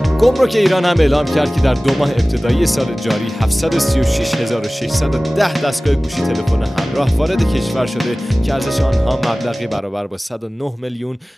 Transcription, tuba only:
X:1
M:4/4
L:1/16
Q:"Swing 16ths" 1/4=98
K:Ebdor
V:1 name="Tuba" clef=bass
E,,4 z2 E,,2 F,,2 C,,2 C,,2 =A,,,2 | B,,,4 z2 B,,,2 D,,2 B,,,2 z3 =D,, | E,,4 z2 E,,2 F,,2 C,,2 C,,2 =A,,,2 | B,,,4 z2 B,,,2 D,,2 B,,,2 z3 =D,, |]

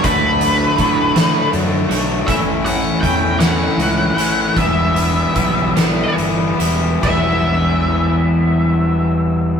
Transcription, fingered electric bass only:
X:1
M:6/8
L:1/8
Q:3/8=51
K:Edor
V:1 name="Fingered electric bass" clef=bass
D,,2 A,,2 F,, B,,, | A,,,2 E,,2 C,, A,,, | E,,,2 B,,,2 G,,, E,,, | E,,,6 |]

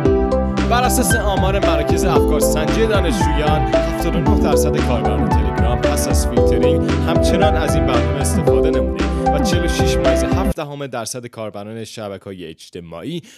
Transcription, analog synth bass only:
X:1
M:4/4
L:1/8
Q:1/4=114
K:Clyd
V:1 name="Analog synth bass" clef=bass
C,, C,, C,, C,, C,, C,, C,, C,, | A,,, A,,, A,,, A,,, A,,, A,,, A,,, A,,, | D,, D,, D,, D,, D,, D,, D,, D,, | E,, E,, E,, E,, E,, E,, E,, E,, |
C,, C,, C,, C,, C,, C,, C,, C,, |]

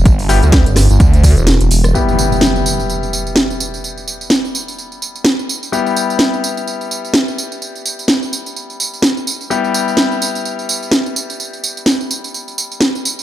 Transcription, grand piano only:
X:1
M:4/4
L:1/8
Q:"Swing 16ths" 1/4=127
K:Em
V:1 name="Grand piano"
z [G,B,EG] z6 | [G,B,EG]8- | [G,B,EG]8 | [G,B,EG]8- |
[G,B,EG]8 | [G,B,EG]8- | [G,B,EG]8 |]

